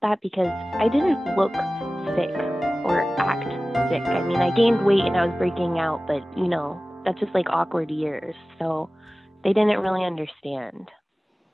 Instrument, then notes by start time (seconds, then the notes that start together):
grand piano
0.44 F2 F5
0.73 A3 C4 C5 A5
1.00 A3 C4 C5 G5
1.26 A3 C4 C5 F5
1.54 E3 G5
1.81 G3 C4 C5
2.07 D#3 D5
2.35 F3 C4 A4 D#5
2.62 D3 F5
2.89 F3 D4 A#4 A5
3.17 C#3 G5
3.46 F3 B3 B4
3.75 C3 F5
4.05 F3 C4 A4 F5
4.35 C3 G5
4.67 E3 C4 A#4
4.98 F2 C3 A3 C4 F4 A4 F5